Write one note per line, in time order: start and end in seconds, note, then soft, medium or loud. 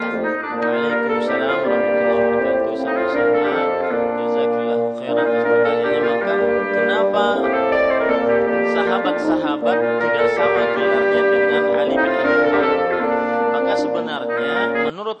0.00 0.12 F2 soft
0.00 0.13 A#3 soft
0.00 0.13 F4 soft
0.00 0.14 F4 soft
0.00 0.15 D5 soft
0.13 0.22 F2 soft
0.13 0.22 A3 soft
0.13 0.33 C5 soft
0.23 0.41 D#4 soft
0.23 0.32 D#4 soft
0.42 0.51 D4 soft
0.42 0.61 D4 soft
0.51 0.87 A#2 soft
0.51 1.29 A#3 soft
0.51 0.87 D5 soft
0.61 0.66 D#4 soft
0.71 0.89 F4 soft
0.71 0.91 F4 soft
0.89 1.29 G2 soft
0.89 1.08 A#4 soft
0.89 1.08 A#4 medium
0.89 1.39 D5 soft
1.09 1.17 A4 medium
1.09 1.17 A4 soft
1.27 1.64 A2 soft
1.27 1.67 C4 soft
1.27 1.36 G4 medium
1.27 1.37 G4 medium
1.47 1.67 F4 medium
1.47 1.56 F4 medium
1.65 2.02 G2 medium
1.65 1.83 A#3 soft
1.65 2.59 G4 medium
1.65 2.58 G4 medium
1.65 2.42 D5 soft
1.84 2.41 A#3 medium
2.02 2.39 A#2 medium
2.39 2.77 A2 medium
2.39 2.76 C4 soft
2.39 2.77 C5 soft
2.77 3.16 A2 medium
2.77 3.16 C4 soft
2.77 3.12 F5 medium
2.87 2.98 D#4 medium
2.87 2.91 D#4 medium
2.96 3.14 F4 soft
2.96 3.14 F4 medium
3.14 3.54 A#2 medium
3.14 3.51 D4 soft
3.14 3.35 A#4 medium
3.14 3.23 A#4 medium
3.14 3.53 F5 soft
3.33 3.43 A4 medium
3.33 3.38 A4 medium
3.43 3.54 G4 soft
3.43 3.48 G4 medium
3.52 3.90 F2 soft
3.52 3.92 C4 soft
3.52 3.83 A4 medium
3.52 3.82 A4 medium
3.52 3.90 F5 soft
3.81 3.93 F4 soft
3.91 4.86 A#2 soft
3.91 4.88 A#3 soft
3.91 4.68 D4 soft
3.91 4.69 D4 soft
3.91 4.86 F5 soft
5.07 5.41 A#2 medium
5.07 5.27 D4 soft
5.07 5.27 D5 soft
5.16 5.25 D#4 soft
5.16 5.27 D#4 medium
5.25 5.46 A#3 soft
5.25 5.43 F4 soft
5.25 5.45 F4 medium
5.25 5.47 F5 soft
5.44 5.79 A#2 medium
5.44 5.66 D4 soft
5.44 5.63 A#4 medium
5.44 5.64 A#4 medium
5.44 5.66 D5 soft
5.64 5.83 A#3 soft
5.64 5.73 A4 medium
5.64 5.82 F5 soft
5.82 6.17 A#2 medium
5.82 6.05 D4 soft
5.82 6.02 G4 medium
5.82 5.92 G4 medium
5.82 6.03 D5 soft
6.02 6.21 A#3 soft
6.02 6.11 F4 medium
6.02 6.23 F4 medium
6.02 6.20 F5 soft
6.21 6.54 G2 medium
6.21 6.42 G3 soft
6.21 7.13 G4 medium
6.21 7.15 G4 medium
6.21 6.41 D5 soft
6.40 6.61 A#3 soft
6.40 6.59 A#4 soft
6.58 6.92 G2 medium
6.58 6.80 G3 soft
6.58 6.78 D5 soft
6.77 6.97 A#3 soft
6.77 6.95 A#4 soft
6.96 7.29 G2 medium
6.96 7.17 G3 medium
6.96 7.16 D5 medium
7.14 7.33 A#3 medium
7.14 7.33 A#4 medium
7.33 8.11 A2 medium
7.33 8.11 C4 medium
7.33 7.69 F5 medium
7.43 7.55 G4 medium
7.43 7.48 G4 medium
7.53 7.71 A4 medium
7.71 7.92 D5 medium
7.71 8.11 D#5 medium
7.90 7.99 C5 medium
8.00 8.09 A#4 medium
8.00 8.08 A#4 medium
8.08 8.49 A#2 medium
8.08 8.47 A#3 medium
8.08 8.17 A4 medium
8.08 8.18 A4 medium
8.08 8.46 D5 medium
8.27 8.46 G4 medium
8.27 8.37 G4 medium
8.47 9.23 F2 medium
8.47 8.85 A#3 soft
8.47 8.87 G4 medium
8.47 8.89 G4 medium
8.47 8.85 D5 soft
8.85 9.03 A#3 medium
8.85 9.24 F4 medium
8.85 9.25 F4 soft
8.85 9.25 D5 soft
9.04 9.13 D4 medium
9.24 9.32 F2 soft
9.24 9.32 D#4 medium
9.24 9.43 C5 soft
9.43 9.52 D4 medium
9.62 9.95 A#2 medium
9.62 9.71 A#3 soft
9.62 9.68 D5 soft
9.71 9.76 D#4 medium
9.71 9.83 D#4 medium
9.81 9.90 A#3 soft
9.81 9.99 F4 soft
9.81 9.99 F4 medium
9.81 9.87 D5 soft
9.99 10.33 A#2 medium
9.99 10.09 A#3 soft
9.99 10.18 A#4 medium
9.99 10.08 A#4 medium
9.99 10.06 D5 soft
10.18 10.28 A#3 soft
10.18 10.27 A4 medium
10.18 10.39 A4 medium
10.18 10.25 D5 soft
10.37 10.71 A#2 medium
10.37 10.46 A#3 soft
10.37 10.58 G4 medium
10.37 10.43 D5 medium
10.56 10.65 A#3 medium
10.56 10.77 F4 medium
10.56 10.75 F4 medium
10.56 10.63 D5 medium
10.74 11.08 G2 medium
10.74 10.83 A#3 medium
10.74 11.66 G4 medium
10.74 11.69 G4 medium
10.74 10.83 D5 medium
10.94 11.02 A#3 medium
10.94 11.00 D5 medium
11.12 11.45 G2 medium
11.12 11.21 A#3 medium
11.12 11.19 D5 medium
11.31 11.39 A#3 medium
11.31 11.38 D5 medium
11.49 11.82 G2 medium
11.49 11.58 A#3 medium
11.49 11.55 D5 medium
11.68 11.77 A#3 medium
11.68 11.75 D5 medium
11.86 12.26 A2 medium
11.86 12.26 C4 medium
11.86 12.22 F5 medium
11.96 12.05 D#4 medium
11.96 12.07 D#4 medium
12.05 12.23 F4 medium
12.05 12.27 F4 medium
12.24 12.64 A#2 medium
12.24 12.64 D4 medium
12.24 12.45 A#4 medium
12.24 12.44 A#4 medium
12.24 12.62 F5 medium
12.43 12.52 A4 medium
12.53 12.63 G4 medium
12.53 12.57 G4 medium
12.61 13.00 F2 medium
12.61 13.03 C4 medium
12.61 12.93 A4 medium
12.61 12.75 A4 medium
12.61 13.00 F5 medium
12.91 13.02 F4 medium
12.91 12.96 F4 medium
13.00 13.97 A#2 soft
13.00 13.36 A#3 soft
13.00 13.79 D4 medium
13.00 13.78 D4 soft
13.00 13.97 F5 soft
13.41 13.49 A#3 soft
13.59 13.68 C4 soft
13.79 13.88 D4 medium
13.98 14.07 A#3 soft
14.18 14.51 A#2 soft
14.28 14.38 D#4 soft
14.36 14.74 A#3 soft
14.36 14.75 C#4 soft
14.36 14.55 F4 soft
14.36 14.74 C#5 soft
14.55 14.89 A#2 soft
14.55 14.64 A#4 soft
14.74 14.90 A#3 soft
14.74 14.90 C#4 soft
14.74 14.83 G#4 soft
14.74 14.90 C#5 soft